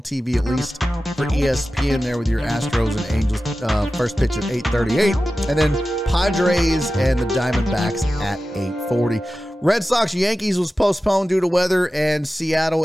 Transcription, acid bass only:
0, 0, Header, 1, 2, 480
1, 0, Start_track
1, 0, Key_signature, -1, "minor"
1, 0, Tempo, 480000
1, 337, Time_signature, 4, 2, 24, 8
1, 12323, End_track
2, 0, Start_track
2, 0, Title_t, "Acid bass"
2, 0, Program_c, 0, 38
2, 335, Note_on_c, 0, 50, 75
2, 404, Note_off_c, 0, 50, 0
2, 462, Note_on_c, 0, 60, 70
2, 557, Note_off_c, 0, 60, 0
2, 576, Note_on_c, 0, 50, 76
2, 645, Note_off_c, 0, 50, 0
2, 816, Note_on_c, 0, 53, 75
2, 941, Note_on_c, 0, 52, 73
2, 956, Note_off_c, 0, 53, 0
2, 1005, Note_off_c, 0, 52, 0
2, 1056, Note_on_c, 0, 53, 77
2, 1125, Note_off_c, 0, 53, 0
2, 1181, Note_on_c, 0, 50, 106
2, 1295, Note_on_c, 0, 62, 80
2, 1310, Note_off_c, 0, 50, 0
2, 1399, Note_off_c, 0, 62, 0
2, 1420, Note_on_c, 0, 60, 102
2, 1459, Note_off_c, 0, 60, 0
2, 1536, Note_on_c, 0, 50, 75
2, 1605, Note_off_c, 0, 50, 0
2, 1899, Note_on_c, 0, 60, 100
2, 1964, Note_off_c, 0, 60, 0
2, 2379, Note_on_c, 0, 50, 73
2, 2476, Note_off_c, 0, 50, 0
2, 2495, Note_on_c, 0, 50, 80
2, 2564, Note_off_c, 0, 50, 0
2, 2619, Note_on_c, 0, 50, 100
2, 2684, Note_off_c, 0, 50, 0
2, 2859, Note_on_c, 0, 62, 78
2, 2924, Note_off_c, 0, 62, 0
2, 2975, Note_on_c, 0, 53, 77
2, 3017, Note_off_c, 0, 53, 0
2, 3099, Note_on_c, 0, 38, 103
2, 3195, Note_off_c, 0, 38, 0
2, 3454, Note_on_c, 0, 50, 99
2, 3524, Note_off_c, 0, 50, 0
2, 3820, Note_on_c, 0, 62, 79
2, 3884, Note_off_c, 0, 62, 0
2, 3934, Note_on_c, 0, 53, 73
2, 3977, Note_off_c, 0, 53, 0
2, 4174, Note_on_c, 0, 55, 84
2, 4244, Note_off_c, 0, 55, 0
2, 4299, Note_on_c, 0, 65, 74
2, 4396, Note_off_c, 0, 65, 0
2, 4415, Note_on_c, 0, 55, 77
2, 4484, Note_off_c, 0, 55, 0
2, 4652, Note_on_c, 0, 58, 79
2, 4778, Note_on_c, 0, 57, 76
2, 4793, Note_off_c, 0, 58, 0
2, 4843, Note_off_c, 0, 57, 0
2, 4894, Note_on_c, 0, 58, 77
2, 4964, Note_off_c, 0, 58, 0
2, 5020, Note_on_c, 0, 55, 106
2, 5136, Note_on_c, 0, 67, 81
2, 5151, Note_off_c, 0, 55, 0
2, 5239, Note_off_c, 0, 67, 0
2, 5259, Note_on_c, 0, 65, 101
2, 5299, Note_off_c, 0, 65, 0
2, 5376, Note_on_c, 0, 55, 77
2, 5445, Note_off_c, 0, 55, 0
2, 5741, Note_on_c, 0, 65, 102
2, 5805, Note_off_c, 0, 65, 0
2, 6220, Note_on_c, 0, 55, 74
2, 6316, Note_off_c, 0, 55, 0
2, 6336, Note_on_c, 0, 55, 81
2, 6405, Note_off_c, 0, 55, 0
2, 6458, Note_on_c, 0, 55, 106
2, 6523, Note_off_c, 0, 55, 0
2, 6701, Note_on_c, 0, 67, 78
2, 6764, Note_off_c, 0, 67, 0
2, 6816, Note_on_c, 0, 58, 79
2, 6858, Note_off_c, 0, 58, 0
2, 6942, Note_on_c, 0, 43, 107
2, 7037, Note_off_c, 0, 43, 0
2, 7297, Note_on_c, 0, 67, 101
2, 7365, Note_off_c, 0, 67, 0
2, 7537, Note_on_c, 0, 55, 94
2, 7605, Note_off_c, 0, 55, 0
2, 7662, Note_on_c, 0, 55, 107
2, 7725, Note_off_c, 0, 55, 0
2, 7778, Note_on_c, 0, 53, 102
2, 7880, Note_off_c, 0, 53, 0
2, 8018, Note_on_c, 0, 50, 88
2, 8240, Note_off_c, 0, 50, 0
2, 12323, End_track
0, 0, End_of_file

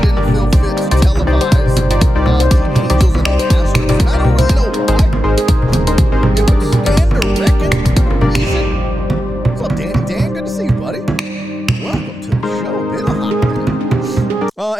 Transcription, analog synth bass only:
0, 0, Header, 1, 2, 480
1, 0, Start_track
1, 0, Key_signature, -3, "minor"
1, 0, Tempo, 495868
1, 510, Time_signature, 4, 2, 24, 8
1, 14034, End_track
2, 0, Start_track
2, 0, Title_t, "Analog synth bass"
2, 0, Program_c, 0, 38
2, 164, Note_on_c, 0, 31, 84
2, 482, Note_off_c, 0, 31, 0
2, 509, Note_on_c, 0, 36, 98
2, 622, Note_off_c, 0, 36, 0
2, 884, Note_on_c, 0, 36, 100
2, 1202, Note_off_c, 0, 36, 0
2, 1228, Note_on_c, 0, 36, 104
2, 1341, Note_off_c, 0, 36, 0
2, 1604, Note_on_c, 0, 31, 83
2, 1922, Note_off_c, 0, 31, 0
2, 2084, Note_on_c, 0, 36, 87
2, 2402, Note_off_c, 0, 36, 0
2, 2429, Note_on_c, 0, 36, 98
2, 2542, Note_off_c, 0, 36, 0
2, 2807, Note_on_c, 0, 36, 100
2, 3123, Note_off_c, 0, 36, 0
2, 3150, Note_on_c, 0, 36, 105
2, 3262, Note_off_c, 0, 36, 0
2, 3524, Note_on_c, 0, 31, 86
2, 3842, Note_off_c, 0, 31, 0
2, 4004, Note_on_c, 0, 36, 88
2, 4322, Note_off_c, 0, 36, 0
2, 4350, Note_on_c, 0, 32, 97
2, 4462, Note_off_c, 0, 32, 0
2, 4725, Note_on_c, 0, 32, 100
2, 5042, Note_off_c, 0, 32, 0
2, 5069, Note_on_c, 0, 32, 108
2, 5182, Note_off_c, 0, 32, 0
2, 5444, Note_on_c, 0, 27, 83
2, 5762, Note_off_c, 0, 27, 0
2, 5923, Note_on_c, 0, 32, 86
2, 6241, Note_off_c, 0, 32, 0
2, 6270, Note_on_c, 0, 31, 95
2, 6383, Note_off_c, 0, 31, 0
2, 6644, Note_on_c, 0, 31, 98
2, 6962, Note_off_c, 0, 31, 0
2, 6989, Note_on_c, 0, 31, 105
2, 7102, Note_off_c, 0, 31, 0
2, 7364, Note_on_c, 0, 26, 84
2, 7682, Note_off_c, 0, 26, 0
2, 7842, Note_on_c, 0, 31, 100
2, 8161, Note_off_c, 0, 31, 0
2, 14034, End_track
0, 0, End_of_file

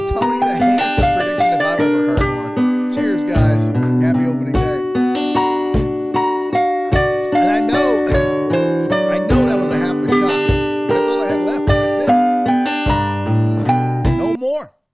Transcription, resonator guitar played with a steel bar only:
0, 0, Header, 1, 2, 480
1, 0, Start_track
1, 0, Tempo, 791557
1, 2759, Time_signature, 12, 3, 24, 8
1, 8707, End_track
2, 0, Start_track
2, 0, Title_t, "Resonator guitar played with a steel bar"
2, 0, Program_c, 0, 25
2, 134, Note_on_c, 0, 82, 90
2, 241, Note_off_c, 0, 82, 0
2, 253, Note_on_c, 0, 79, 78
2, 361, Note_off_c, 0, 79, 0
2, 372, Note_on_c, 0, 77, 73
2, 481, Note_off_c, 0, 77, 0
2, 489, Note_on_c, 0, 79, 70
2, 599, Note_off_c, 0, 79, 0
2, 622, Note_on_c, 0, 77, 78
2, 726, Note_off_c, 0, 77, 0
2, 726, Note_on_c, 0, 74, 77
2, 838, Note_off_c, 0, 74, 0
2, 850, Note_on_c, 0, 77, 83
2, 960, Note_off_c, 0, 77, 0
2, 969, Note_on_c, 0, 74, 81
2, 1080, Note_off_c, 0, 74, 0
2, 1088, Note_on_c, 0, 70, 70
2, 1316, Note_off_c, 0, 70, 0
2, 1335, Note_on_c, 0, 67, 84
2, 2263, Note_off_c, 0, 67, 0
2, 3253, Note_on_c, 0, 82, 87
2, 3479, Note_off_c, 0, 82, 0
2, 3733, Note_on_c, 0, 82, 84
2, 3959, Note_off_c, 0, 82, 0
2, 3971, Note_on_c, 0, 77, 67
2, 4198, Note_off_c, 0, 77, 0
2, 4216, Note_on_c, 0, 74, 85
2, 4441, Note_off_c, 0, 74, 0
2, 4456, Note_on_c, 0, 77, 74
2, 4681, Note_off_c, 0, 77, 0
2, 4694, Note_on_c, 0, 74, 68
2, 4920, Note_off_c, 0, 74, 0
2, 4936, Note_on_c, 0, 73, 82
2, 5160, Note_off_c, 0, 73, 0
2, 5173, Note_on_c, 0, 72, 75
2, 5399, Note_off_c, 0, 72, 0
2, 5406, Note_on_c, 0, 74, 82
2, 5635, Note_off_c, 0, 74, 0
2, 6135, Note_on_c, 0, 67, 86
2, 6592, Note_off_c, 0, 67, 0
2, 6613, Note_on_c, 0, 70, 71
2, 7070, Note_off_c, 0, 70, 0
2, 7091, Note_on_c, 0, 74, 78
2, 7316, Note_off_c, 0, 74, 0
2, 7332, Note_on_c, 0, 77, 84
2, 7557, Note_off_c, 0, 77, 0
2, 7569, Note_on_c, 0, 79, 76
2, 7795, Note_off_c, 0, 79, 0
2, 7819, Note_on_c, 0, 82, 80
2, 8272, Note_off_c, 0, 82, 0
2, 8301, Note_on_c, 0, 79, 86
2, 8707, Note_off_c, 0, 79, 0
2, 8707, End_track
0, 0, End_of_file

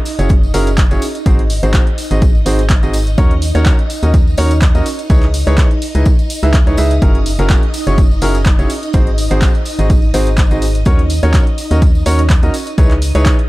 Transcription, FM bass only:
0, 0, Header, 1, 2, 480
1, 0, Start_track
1, 0, Tempo, 480000
1, 1259, Time_signature, 4, 2, 24, 8
1, 13485, End_track
2, 0, Start_track
2, 0, Title_t, "FM bass"
2, 0, Program_c, 0, 39
2, 189, Note_on_c, 0, 30, 96
2, 517, Note_off_c, 0, 30, 0
2, 540, Note_on_c, 0, 30, 97
2, 883, Note_off_c, 0, 30, 0
2, 910, Note_on_c, 0, 30, 91
2, 984, Note_off_c, 0, 30, 0
2, 1259, Note_on_c, 0, 32, 94
2, 1603, Note_off_c, 0, 32, 0
2, 1630, Note_on_c, 0, 32, 100
2, 1798, Note_off_c, 0, 32, 0
2, 2109, Note_on_c, 0, 32, 95
2, 2438, Note_off_c, 0, 32, 0
2, 2459, Note_on_c, 0, 32, 98
2, 2803, Note_off_c, 0, 32, 0
2, 2829, Note_on_c, 0, 32, 96
2, 3157, Note_off_c, 0, 32, 0
2, 3179, Note_on_c, 0, 39, 95
2, 3523, Note_off_c, 0, 39, 0
2, 3549, Note_on_c, 0, 39, 99
2, 3718, Note_off_c, 0, 39, 0
2, 4028, Note_on_c, 0, 39, 96
2, 4357, Note_off_c, 0, 39, 0
2, 4379, Note_on_c, 0, 39, 98
2, 4723, Note_off_c, 0, 39, 0
2, 4749, Note_on_c, 0, 39, 94
2, 4824, Note_off_c, 0, 39, 0
2, 5099, Note_on_c, 0, 37, 93
2, 5443, Note_off_c, 0, 37, 0
2, 5468, Note_on_c, 0, 37, 99
2, 5638, Note_off_c, 0, 37, 0
2, 5950, Note_on_c, 0, 37, 96
2, 6041, Note_off_c, 0, 37, 0
2, 6428, Note_on_c, 0, 37, 98
2, 6643, Note_off_c, 0, 37, 0
2, 6669, Note_on_c, 0, 37, 94
2, 6757, Note_off_c, 0, 37, 0
2, 6779, Note_on_c, 0, 37, 97
2, 6997, Note_off_c, 0, 37, 0
2, 7019, Note_on_c, 0, 30, 98
2, 7363, Note_off_c, 0, 30, 0
2, 7388, Note_on_c, 0, 30, 101
2, 7558, Note_off_c, 0, 30, 0
2, 7869, Note_on_c, 0, 30, 96
2, 8197, Note_off_c, 0, 30, 0
2, 8219, Note_on_c, 0, 30, 94
2, 8563, Note_off_c, 0, 30, 0
2, 8589, Note_on_c, 0, 30, 94
2, 8664, Note_off_c, 0, 30, 0
2, 8939, Note_on_c, 0, 32, 92
2, 9283, Note_off_c, 0, 32, 0
2, 9308, Note_on_c, 0, 32, 99
2, 9478, Note_off_c, 0, 32, 0
2, 9788, Note_on_c, 0, 32, 97
2, 10117, Note_off_c, 0, 32, 0
2, 10139, Note_on_c, 0, 32, 99
2, 10483, Note_off_c, 0, 32, 0
2, 10509, Note_on_c, 0, 32, 95
2, 10837, Note_off_c, 0, 32, 0
2, 10860, Note_on_c, 0, 39, 95
2, 11203, Note_off_c, 0, 39, 0
2, 11230, Note_on_c, 0, 39, 100
2, 11399, Note_off_c, 0, 39, 0
2, 11709, Note_on_c, 0, 39, 96
2, 12037, Note_off_c, 0, 39, 0
2, 12060, Note_on_c, 0, 39, 99
2, 12404, Note_off_c, 0, 39, 0
2, 12429, Note_on_c, 0, 39, 95
2, 12504, Note_off_c, 0, 39, 0
2, 12780, Note_on_c, 0, 37, 96
2, 13123, Note_off_c, 0, 37, 0
2, 13149, Note_on_c, 0, 37, 96
2, 13318, Note_off_c, 0, 37, 0
2, 13485, End_track
0, 0, End_of_file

